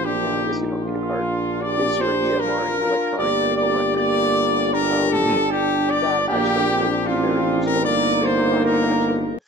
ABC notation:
X:1
M:4/4
L:1/16
Q:1/4=77
K:Bb
V:1 name="Flugelhorn"
G3 z F4 d2 c2 B4 | d2 d2 d4 B2 A2 G2 d2 | G4 F3 B d2 c2 B3 z |]
V:2 name="Trumpet"
G3 z F4 d2 c2 B4 | d2 d2 d4 B2 A2 G2 d2 | G4 F3 B d2 c2 B3 z |]
V:3 name="French horn"
D2 E2 F2 z2 G4 F2 F2 | G8 G4 D4 | D8 E8 |]
V:4 name="Trombone"
B,2 z2 D12 | B,4 B,4 D4 D4 | B,2 C2 C4 B,8 |]
V:5 name="Bass trombone" clef=bass
B,,,12- B,,,2 z2 | G,,,16 | B,,,4 A,,,4 G,,,8 |]